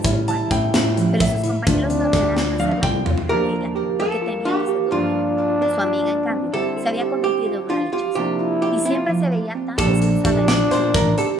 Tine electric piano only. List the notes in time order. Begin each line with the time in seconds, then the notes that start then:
0.04 E4
0.51 C#4
0.74 C#4
0.98 F3
1.44 E4
1.67 D4
1.90 C4
2.13 A3
2.59 D4
2.82 F4
3.05 F4
3.29 G4
3.52 A4
3.75 G4
4.22 F4
4.45 D4
4.68 G4
5.15 F4
5.38 F4
5.61 D4
5.84 F4
6.30 C4
6.54 G4
6.77 A4
7.00 G4
7.46 F4
7.70 D4
7.93 G4
8.39 F4
8.63 F4
8.86 C4
9.08 F3
9.55 C4
9.78 G4
10.02 A4
10.25 G4
10.71 F4
10.94 D4
11.18 G4